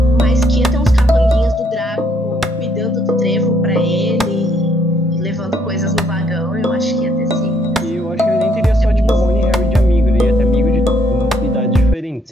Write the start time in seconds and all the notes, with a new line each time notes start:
Already playing: B1 D3 A3 B3
0.20 D5
0.42 cajon slap
0.65 cajon slap
0.86 B1, cajon bass
0.98 cajon slap
1.09 E5, cajon slap
1.31 D5
1.53 A2 E3 G3 C4
1.98 C5
2.43 cajon slap
3.09 B4
3.76 C5
4.20 cajon slap
5.09 G2 A3 B3
5.53 D5
5.98 cajon slap
6.64 C5
7.31 D5
7.76 cajon slap
8.20 E5
8.41 D5
8.64 A1 G3 A3 C4, cajon bass
8.86 cajon slap
9.08 C5, cajon slap
9.31 cajon slap
9.54 cajon slap
9.75 A1, cajon bass
9.98 cajon slap
10.20 B4, cajon slap
10.42 cajon slap
10.64 cajon slap
10.86 C5, cajon slap
11.09 cajon slap
11.31 cajon slap
11.53 cajon slap
11.75 A1, cajon bass